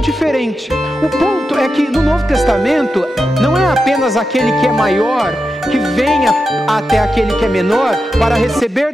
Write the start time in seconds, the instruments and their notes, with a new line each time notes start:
Already playing: nylon-string guitar G4 A4 A#4
0.03 mandolin A#4
0.09 mandolin A#4
0.27 nylon-string guitar G4 A4 A#4
0.69 upright bass D2, nylon-string guitar D3, accordion A4, mandolin C5
1.12 nylon-string guitar C4 D4 G4, mandolin C5
1.53 nylon-string guitar C4 D4 G4, mandolin D5
1.94 upright bass G1, nylon-string guitar G3, accordion D5, mandolin F5
2.35 nylon-string guitar F4 G4 B4, accordion B4, mandolin G5
2.78 nylon-string guitar F4 G4 B4
3.17 upright bass C2, nylon-string guitar C3, accordion C5, mandolin D#5
3.36 mandolin D#5
3.55 nylon-string guitar D#4 A#4, mandolin F#5
3.60 nylon-string guitar C5
3.76 mandolin G5
3.95 nylon-string guitar D#4 A#4 C5, mandolin A#5
4.39 upright bass D2, nylon-string guitar D3, accordion D5, mandolin A5
4.78 nylon-string guitar D4 G4 C5, mandolin G5
5.20 upright bass D2, nylon-string guitar D3, mandolin D5, accordion D5
5.63 upright bass D2, nylon-string guitar D4 F#4 C5, mandolin F#5
5.85 mandolin F#5
6.07 nylon-string guitar D4 F#4 C5, mandolin A5
6.27 mandolin A5
6.46 nylon-string guitar D3, mandolin G5
6.69 mandolin F#5
6.89 upright bass G1, nylon-string guitar G3, accordion A#4, mandolin G5
7.30 nylon-string guitar D4 G4 A#4, mandolin D5
7.72 nylon-string guitar D4 G4 A#4, mandolin F#5
7.93 mandolin G5
8.13 upright bass D2, nylon-string guitar D3, accordion A4, mandolin C5
8.35 mandolin C5
8.49 mandolin D#5
8.53 nylon-string guitar C4 D4 F#4, mandolin D5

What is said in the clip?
diferente. O ponto é que no Novo Testamento não é apenas aquele que é maior que venha até aquele que é menor para receber